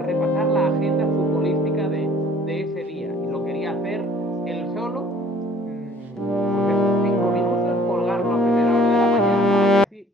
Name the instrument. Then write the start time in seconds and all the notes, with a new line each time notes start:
french horn
0.05 D#3 G3 C4 C5
0.95 A4
1.88 G4
2.92 F3 A#3 D4 G4
4.03 F4
5.10 A3 C4
6.17 A#2 G3 D4 A#4
6.68 D#4
7.15 F3 F4
8.22 A#2 A#3 D#4 G4
9.18 A#2 G3 D4 F4
9.63 G4